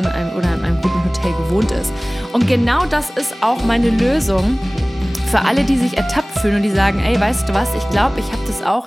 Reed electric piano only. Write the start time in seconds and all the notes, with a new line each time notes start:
Already playing: E3 A#3 C4 G4
0.41 A#2 E3
0.46 C4 G4
1.59 F3 B3
1.64 D4 G4
3.57 F3 B3
3.62 D4 G4
4.75 E3 A#3
4.80 C4 G4
6.72 A#2 E3
6.77 C4 G4
7.90 F3 B3
7.95 D4 G4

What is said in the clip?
in einem, oder in einem guten Hotel gewohnt ist. Und genau das ist auch meine Lösung für alle, die sich ertappt fühlen und die sagen, ey, weißt du was, ich glaube, ich habe das auch,